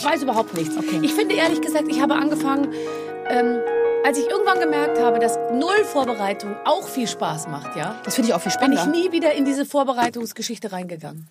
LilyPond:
\new Staff \with { instrumentName = "Harp" } { \time 6/8 \key gis \phrygian \tempo 4. = 50 << { <dis'' fis''>4 cis''8 b'4.~ | b'8 dis''8 fis''8 gis''4 fis''8 | eis''4 dis''8 cis''4.~ | cis''8 dis''8 e''8 fis''4 e''8 | } \\ { <gis, b gis' b'>16 b16 dis'16 fis'16 dis'16 b16 dis16 b16 dis'16 fis'16 b16 dis16 | gis,16 ais16 cis'16 fis'16 ais'16 cis''16 ais'16 cis''16 ais'16 fis'16 ais16 dis16 | ais,16 gis16 cis'16 eis'16 gis'16 eis'16 cis'16 eis'16 gis'16 eis'16 gis16 eis16 | b,16 b16 cis'16 fis'16 b'16 cis''16 a,16 a16 b16 cis'16 a'16 b'16 | } >> }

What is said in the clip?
Ich weiß überhaupt nichts. Okay. Ich finde ehrlich gesagt, ich habe angefangen, ähm, als ich irgendwann gemerkt habe, dass null Vorbereitung auch viel Spaß macht, ja, Das finde ich auch viel bin ich spannender. nie wieder in diese Vorbereitungsgeschichte reingegangen.